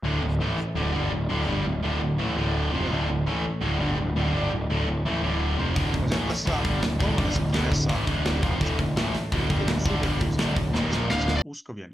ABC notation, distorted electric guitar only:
X:1
M:4/4
L:1/8
Q:1/4=168
K:Dm
V:1 name="Distorted electric guitar" clef=bass
[D,,A,,D,] [D,,A,,] [A,,E,A,] z [D,,A,,D,] [G,,D,G,] [D,,A,,] [D,,A,,D,] | [G,,D,G,] [D,,A,,] [D,,A,,D,] [D,,A,,] [A,,E,A,] [D,,A,,D,]2 [F,,C,F,] | [D,,A,,D,] [D,,A,,] [A,,E,A,] z [D,,A,,D,] [G,,D,G,] [D,,A,,] [D,,A,,D,] | [G,,D,G,] [D,,A,,] [D,,A,,D,] [D,,A,,] [A,,E,A,] [D,,A,,D,]2 [F,,C,F,] |
[D,,A,,D,] [D,,A,,] [A,,E,A,] z [D,,A,,D,] [G,,D,G,] [D,,A,,] [D,,A,,D,] | [G,,D,G,] [D,,A,,] [D,,A,,D,] [D,,A,,] [A,,E,A,] [D,,A,,D,]2 [F,,C,F,] | [D,,A,,D,] [D,,A,,] [A,,E,A,] z [D,,A,,D,] [G,,D,G,] [D,,A,,] [D,,A,,D,] | [G,,D,G,] [D,,A,,] [D,,A,,D,] [D,,A,,] [_E,,B,,_E,] [B,,F,B,] [D,,A,,D,]2 |]